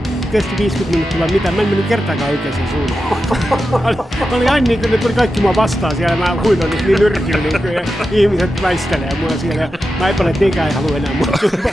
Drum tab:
HH |o---o---o-------|o---o---o---o---|o---o---o---o---|o---o---o---o---|
SD |----o-------o---|----o-------o---|----o-------o---|----o-------o---|
T2 |--------------o-|----------------|----------------|----------------|
FT |---------------o|----------------|----------------|----------------|
BD |oooo-oooo-------|o-oo---o-ooo-ooo|oooo-oooooo--o-o|o-oo---o-ooo-ooo|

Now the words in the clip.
kesti 50 minuuttia vai mitä, mä en mennyt kertaakaan oikeaan suuntaan. Mä olin, mä olin aina niin kuin, ne tuli kaikki mua vastaan siellä, mä huidon niitä niin nyrkillä niin kuin, ja ihmiset väistelee mua siellä. Ja mä epäilen, että nekään ei halua enää mua